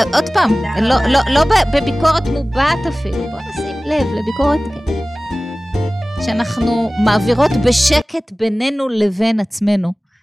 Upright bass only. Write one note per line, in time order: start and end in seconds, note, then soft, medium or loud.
0.04 0.47 F2 medium
0.48 0.91 D2 medium
0.92 1.35 C2 medium
1.35 1.78 F1 medium
1.80 2.23 G1 medium
2.24 2.67 A#1 medium
2.67 3.10 C2 medium
3.11 3.54 D2 medium
3.55 3.98 D#2 medium
3.98 4.40 F2 medium
4.41 4.85 D2 medium
4.86 5.29 D#2 medium
5.29 5.72 F2 medium
5.73 6.16 G2 medium
6.17 6.60 F2 medium
6.60 7.04 D#2 loud
7.05 7.48 A#1 loud
7.49 7.92 C2 medium
7.93 8.02 D2 medium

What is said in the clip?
עוד פעם, לא, לא, לא בביקורת מובעת אפילו, בואו נשים לב לביקורת, כאילו, שאנחנו מעבירות בשקט בינינו לבין עצמנו